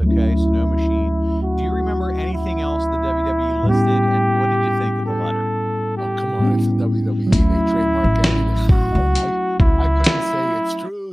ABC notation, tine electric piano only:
X:1
M:4/4
L:1/8
Q:"Swing 16ths" 1/4=66
K:D
V:1 name="Tine electric piano"
[D,,F,A,CE]8 | [A,,G,B,CE]6 [A,,G,B,CDE]2 | [F,A,CE]8 |]